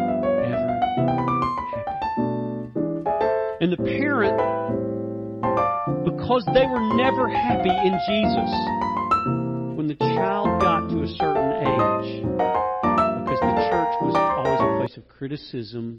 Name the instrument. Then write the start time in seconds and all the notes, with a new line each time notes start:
grand piano
Already playing: G2 F3 B3
0.08 E5
0.23 C#5
0.38 D5
0.53 E5
0.68 F5
0.82 F#5
0.97 C3 E3 B3 E5
1.08 G5
1.18 B5
1.28 D6
1.42 C6
1.58 B5
1.73 D5
1.87 G5
2.02 A5
2.17 B2 A3 D4
2.75 E3 G#3 D4
3.06 G#4 D5 E5 G#5
3.21 A4 C5 E5 A5
3.78 A2 G3 C4
4.23 A4 C5 E5 A5
4.38 B4 E5 G5 B5
4.68 A2 G3 C4
5.43 A2 G3 C4 C5 G5 A5 C6
5.57 D5 F5 A5 D6
5.87 D3 F3 C4
6.46 D3 F3 C4 G5
6.62 A5
6.76 B5
6.90 A2 G3 C4 C6
7.04 A#5
7.20 A5
7.35 G#5
7.49 G#2 F#3 C4 F#5
7.60 F5
7.69 F#5
7.78 G#5
7.93 F5
8.08 E5
8.22 G2 F3 A#3 F5
8.37 G5
8.53 A5
8.67 A#5
8.81 B5
8.97 C6
9.11 E6
9.26 C3 E3 A#3
10.00 C3 E3 A#3 A4 A5
10.17 A#4 E5 G5 A#5
10.44 F2 E3 A3 C5 F5 A5 C6
10.60 D5 D6
10.89 F2 E3 A3
11.20 G4 G5
11.35 A4 E5 F5 A5
11.64 A2 G3 C4 C5 G5 A5 C6
11.79 D#5 A5 C6 D#6
12.23 G#2 F#3 C4
12.39 A#4 D#5 F#5 A#5
12.54 C5 F#5 G#5 C6
12.83 G2 F3 A#3 D5 A5 A#5 D6
12.98 E5 E6
13.27 C5 C6
13.41 G2 F3 A#3 A#4 F5 G5 A#5
13.56 A4 D5 F5 A5
13.71 A#4 F5 G5 A#5
14.00 E3 G3 D4
14.15 D5 G5 A#5 D6
14.29 C5 C6
14.45 A#4 E5 G5 A#5
14.59 A2 G3 C#4 C#5 A5 A#5 C#6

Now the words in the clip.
ever happy. And the parent, because they were never happy in Jesus, when the child got to a certain age, because the church was always a place of criticism.